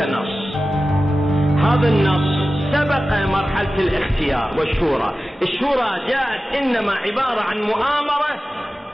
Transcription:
Already playing: A2 G3 B3 A4 B4 C#5 A5 B5 C#6
0.53 G1 G5
0.72 D2
0.89 G2
1.08 D3
1.29 G3
1.49 B3
1.70 D4
1.93 E4
2.14 G4
2.37 B4
2.60 D5
2.85 E5
3.10 G5
3.35 B5
3.63 D6

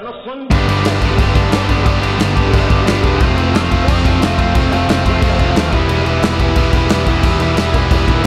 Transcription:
0.50 G1 G2 D3 G3 B3 D4 G4, kick, crash
0.68 G1 G2 D3 G3 B3 D4 G4, crash
0.85 G1 G2 D3 G3 B3 D4 G4, snare, crash
1.01 G1 G2 D3 G3 B3 D4 G4, kick, crash
1.18 G1 G2 D3 G3 B3 D4 G4, kick, crash
1.34 G1 G2 D3 G3 B3 D4 G4, kick, crash
1.51 G1 G2 D3 G3 B3 D4 G4, snare, crash
1.68 G1 G2 D3 G3 B3 D4 G4, kick, crash
1.85 G1 G2 D3 G3 B3 D4 G4, kick, crash
2.01 G1 G2 D3 G3 B3 D4 G4, crash
2.18 G1 G2 D3 G3 B3 D4 G4, snare, crash
2.36 G1 G2 D3 G3 B3 D4 G4, kick, crash
2.53 G1 G2 D3 G3 B3 D4 G4, kick, crash
2.69 G1 G2 D3 G3 B3 D4 G4, kick, crash
2.87 G1 G2 D3 G3 B3 D4 G4, snare, crash
3.03 E1 G2 D3 G3 B3 D4 G4, kick, crash
3.20 F1 F3 A3 C4 F4, kick, crash
3.38 F1 F3 A3 C4 F4, crash
3.55 F1 F3 A3 C4 F4, snare, crash
3.71 F1 F3 A3 C4 F4, kick, crash
3.88 F1 F3 A3 C4 F4, kick, crash
4.05 F1 F3 A3 C4 F4, kick, crash
4.21 F1 F3 A3 C4 F4, snare, crash
4.38 F1 F3 A3 C4 F4, kick, crash
4.54 F1 F3 A3 C4 F4, kick, crash
4.71 F1 F3 A3 C4 F4, crash
4.88 F1 F3 A3 C4 F4, snare, crash
5.04 F1 F3 A3 C4 F4, kick, crash
5.22 F1 F3 A3 C4 F4, kick, crash
5.39 F1 F3 A3 C4 F4, kick, crash
5.54 D#2 F3 A3 C4 F4, snare, crash
5.72 E1 E3 G3 B3 E4, kick, crash
5.88 E1 E3 G3 B3 E4, crash
6.05 E1 E3 G3 B3 E4, crash
6.21 E1 E3 G3 B3 E4, snare, crash
6.39 E1 E3 G3 B3 E4, kick, crash
6.56 E1 E3 G3 B3 E4, kick, crash
6.72 E1 E3 G3 B3 E4, kick, crash
6.89 E1 E3 G3 B3 E4, snare, crash
7.06 E1 E3 G3 B3 E4, kick, crash
7.23 E1 E3 G3 B3 E4, kick, crash
7.39 E1 E3 G3 B3 E4, crash
7.56 E1 E3 G3 B3 E4, snare, crash
7.73 E1 E3 G3 B3 E4, kick, crash
7.90 E1 E3 G3 B3 E4, kick, crash
8.07 E1 E3 G3 B3 E4, kick, crash

